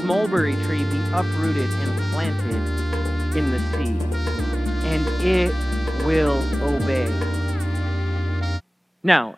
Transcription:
Already playing: F2 D#3 F3 A#3 D4 D#4 E4 F4 G4 D5
0.10 G4, high bongo, low conga, shaker
0.24 F4, high bongo, shaker
0.35 G2 F3 A#3 D4 F4 G4 A4, low conga, shaker
0.40 G#4
0.47 A4
0.52 shaker
0.63 low bongo, shaker
0.79 shaker
0.91 high bongo, shaker
1.05 shaker
1.17 G4, shaker
1.32 shaker
1.44 low conga, shaker
1.59 low bongo, shaker
1.71 shaker
1.85 low bongo, shaker
1.97 A#4, high bongo, shaker
2.12 low bongo, shaker
2.24 G4, high bongo, low conga, shaker
2.39 F4, high bongo, shaker
2.49 D#2 D#3 G3 A#3 D4 F4, low conga, shaker
2.53 F4 G4
2.66 shaker
2.78 low bongo, shaker
2.93 cross-stick, shaker
3.05 high bongo, shaker
3.20 shaker
3.32 G4, shaker
3.47 shaker
3.58 low conga, shaker
3.73 cross-stick, low bongo, shaker
3.85 shaker
4.00 low bongo, shaker
4.12 A#4, high bongo, shaker
4.27 cross-stick, low bongo, shaker
4.36 C2 D#3 A#3 D4 G4 D5, high bongo, low conga, shaker
4.40 D#4 F4
4.53 F4, high bongo, shaker
4.66 F4, low conga, shaker
4.81 shaker
4.92 low bongo, shaker
5.07 cross-stick, shaker
5.20 high bongo, shaker
5.34 shaker
5.46 G4, shaker
5.61 shaker
5.72 low conga, shaker
5.87 cross-stick, low bongo, shaker
6.00 cross-stick, shaker
6.14 low bongo, shaker
6.25 A#3 D4 D#4 G4 A#4, high bongo, shaker
6.41 low bongo, shaker
6.53 G4, high bongo, low conga, shaker
6.67 high bongo, shaker
6.77 F2 A#3 D4 D#4 G4, low conga, shaker
6.83 G4
6.95 shaker
7.06 A#4, low bongo, shaker
7.21 cross-stick, shaker
7.34 high bongo, shaker
7.48 shaker
7.60 F4, shaker
7.75 shaker
8.41 A#4 F5

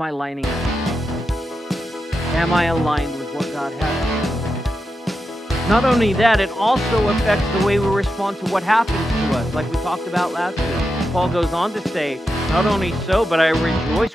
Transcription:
0.43 E1 E2 B2 E3 B3 E4 G#4 B4, kick, open hi-hat
0.65 D2 D3 A3 D4 E4 G#4 B4, kick
0.86 E1 E2 B2 E4 G#4 B4, snare, open hi-hat
1.07 E1 E2 B2 E4 G#4 B4
1.18 muted picked electric bass stroke, muted overdriven electric guitar stroke
1.29 E4 G#4 B4, kick, open hi-hat
1.51 E4 G#4 C#5
1.71 E4 G#4 B4, snare, open hi-hat
1.93 E4 G#4 B4
2.13 E1 E2 B2 E3 E4 G#4 B4, kick, open hi-hat
2.34 D2 D3 A3 D4 E4 G#4 B4, kick
2.55 E1 E2 B2 E4 G#4 B4, snare, open hi-hat
2.76 E1 E2 B2 E4 G#4 B4
2.88 muted overdriven electric guitar stroke
2.97 E4 G#4 B4, kick, open hi-hat
3.20 E4 G#4 B4
3.39 E4 G#4 B4, snare, open hi-hat
3.60 E4 G#4 B4
3.81 E1 E2 B2 E3 B3 E4 G#4 D5, kick, open hi-hat
4.00 D2 D3 A3 E4 G#4 D5, kick
4.04 D4
4.21 E1 E4 G#4 B4, snare, open hi-hat
4.25 E2 B2
4.42 E1 E2 B2 E4 G#4 B4
4.55 muted picked electric bass stroke, muted overdriven electric guitar stroke
4.65 E4 G#4 D5, kick, open hi-hat
4.86 E4 G#4 B4
5.07 E4 G#4 B4, snare, open hi-hat
5.28 E4 G#4 C#5
5.50 E1 E2 B2 E3 E4 G#4 B4, kick, open hi-hat
5.71 D2 D3 A3 D4 E4 G#4 B4, kick
5.91 E1 E2 B2 E4 G#4 B4, snare, open hi-hat
6.12 E1 E2 B2 E4 G#4 D5
6.24 muted overdriven electric guitar stroke, muted picked electric bass stroke
6.34 E4 G#4 B4, kick, open hi-hat
6.56 E4 G#4 B4
6.66 snare
6.76 B1 B2 F#3 B3 E4 G#4 B4, snare, open hi-hat
6.97 E1 E2 B2 E4 G#4 B4, kick
7.07 D2 D3 A3
7.18 E1 E2 B2 E3 B3 E4 G#4 B4, kick, open hi-hat
7.39 D2 D3 A3 D4 E4 G#4 B4, kick
7.60 E1 E2 B2 E4 G#4 B4, snare, open hi-hat
7.81 E1 E2 B2 G#4 B4
7.85 E4
7.93 muted overdriven electric guitar stroke, muted picked electric bass stroke
8.04 E4 G#4 D5, kick, open hi-hat
8.27 E4 G#4 B4
8.46 E4 G#4 B4, snare, open hi-hat
8.69 E4 G#4 B4
8.88 E1 E2 B2 E3 E4 G#4 B4, kick, open hi-hat
9.10 D2 D3 A3 D4 E4 G#4 B4, kick
9.31 E1 E2 B2 E4 G#4 B4, snare, open hi-hat
9.52 E1 E2 B2 E4 G#4 B4
9.63 muted overdriven electric guitar stroke
9.74 E4 G#4 B4, kick, open hi-hat
9.96 E4 G#4 B4
10.16 E4 G#4 B4, snare, open hi-hat
10.38 E4 G#4 B4
10.57 E1 E2 B2 E3 B3 E4 G#4 B4, kick, open hi-hat
10.78 D2 D3 A3 D4 E4 G#4 B4, kick
11.00 E1 E2 B2 E4 G#4 C#5, snare, open hi-hat
11.22 E1 E2 B2 E4 G#4 B4
11.32 muted overdriven electric guitar stroke, muted picked electric bass stroke
11.42 E4 G#4 C#5, kick, open hi-hat
11.64 E4 G#4 B4
11.76 snare
11.86 E4 G#4 B4, snare, open hi-hat
12.07 E4 G#4 B4
12.27 E1 E2 B2 E3 E4 G#4 C#5, kick, open hi-hat
12.48 D2 D3 A3 D4 E4 G#4 D5, kick
12.68 E1 E2 B2 E4 G#4 B4, snare, open hi-hat
12.90 E1 E2 B2 E4 G#4 C#5
13.02 muted picked electric bass stroke, muted overdriven electric guitar stroke
13.12 E4 G#4 D5, kick, open hi-hat
13.33 E4 G#4 B4
13.53 B1 B2 F#3 B3 E4 G#4 B4, snare
13.74 E1 E2 B2 E4 G#4 B4, mid tom
13.86 D2 D3 A3, floor tom
13.96 E1 E2 B2 E3 G#3 B3 E4, kick, closed hi-hat

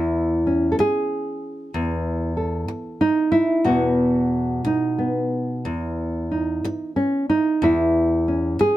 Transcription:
Already playing: E2 E4
0.47 C#4
0.72 A4
0.79 G#4, muted nylon-string guitar stroke
1.74 E2
2.37 A4
2.68 muted nylon-string guitar stroke
3.01 D#4
3.32 E4
3.64 E2 B2 B3 F#4
4.65 D#4, muted nylon-string guitar stroke
4.98 B3
5.65 E2
6.31 D#4
6.64 muted nylon-string guitar stroke
6.96 C#4
7.30 D#4
7.62 E2 E4
8.28 C#4
8.59 G#4, muted nylon-string guitar stroke

